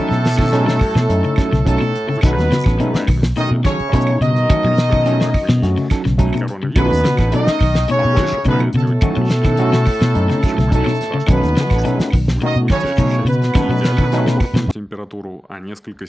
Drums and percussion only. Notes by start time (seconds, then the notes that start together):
0.11 snare, closed hi-hat
0.25 snare, closed hi-hat
0.37 kick, snare, closed hi-hat, claves
0.53 snare, closed hi-hat
0.68 snare, closed hi-hat
0.79 kick, open hi-hat, claves
0.96 snare, closed hi-hat
1.10 closed hi-hat
1.24 closed hi-hat
1.36 kick, snare, closed hi-hat, claves
1.53 snare, closed hi-hat
1.67 kick, closed hi-hat
1.78 closed hi-hat, claves
1.95 closed hi-hat
2.21 kick, closed hi-hat, claves
2.39 snare, closed hi-hat
2.52 snare, closed hi-hat
2.64 kick, snare, closed hi-hat, claves
2.80 closed hi-hat
2.94 snare, closed hi-hat
3.08 kick, open hi-hat, claves
3.23 snare
3.36 snare, closed hi-hat
3.65 kick, snare, closed hi-hat, claves
3.80 closed hi-hat
3.93 kick, closed hi-hat
4.07 closed hi-hat, claves
4.22 closed hi-hat
4.36 closed hi-hat
4.50 kick, closed hi-hat, claves
4.65 closed hi-hat
4.78 snare, closed hi-hat
4.92 kick, closed hi-hat, claves
5.06 closed hi-hat
5.20 snare, closed hi-hat
5.34 kick, open hi-hat, claves
5.48 snare, closed hi-hat
5.63 snare, closed hi-hat
5.77 closed hi-hat
5.90 kick, snare, closed hi-hat, claves
6.05 snare, closed hi-hat
6.19 kick, closed hi-hat
6.33 closed hi-hat, claves
6.48 closed hi-hat
6.76 kick, closed hi-hat, claves
6.91 closed hi-hat
7.04 snare, closed hi-hat
7.17 kick, snare, closed hi-hat, claves
7.32 closed hi-hat
7.46 snare, closed hi-hat
7.59 kick, open hi-hat, claves
7.75 snare
7.88 closed hi-hat
8.16 kick, snare, closed hi-hat, claves
8.31 closed hi-hat
8.44 kick, closed hi-hat
8.59 closed hi-hat, claves
8.73 closed hi-hat
8.87 closed hi-hat
9.01 kick, closed hi-hat, claves
9.15 closed hi-hat
9.30 snare, closed hi-hat
9.44 kick, snare, closed hi-hat, claves
9.57 closed hi-hat
9.72 snare, closed hi-hat
9.86 kick, open hi-hat, claves
10.01 snare, closed hi-hat
10.15 closed hi-hat
10.29 snare, closed hi-hat
10.43 kick, closed hi-hat, claves
10.58 snare, closed hi-hat
10.72 kick, closed hi-hat
10.84 snare, closed hi-hat, claves
11.01 snare, closed hi-hat
11.27 kick, closed hi-hat, claves
11.43 closed hi-hat
11.56 snare, closed hi-hat
11.70 kick, snare, closed hi-hat, claves
11.85 closed hi-hat
11.99 snare, closed hi-hat
12.10 kick, open hi-hat, claves
12.28 snare
12.42 closed hi-hat
12.68 kick, snare, closed hi-hat, claves
12.85 snare, closed hi-hat
12.98 kick, closed hi-hat
13.11 closed hi-hat, claves
13.27 closed hi-hat
13.42 snare, closed hi-hat
13.54 kick, snare, closed hi-hat, claves
13.70 closed hi-hat
13.84 snare, closed hi-hat
13.97 kick, closed hi-hat, claves
14.12 snare, closed hi-hat
14.26 snare, closed hi-hat
14.40 kick, open hi-hat, claves
14.55 snare, closed hi-hat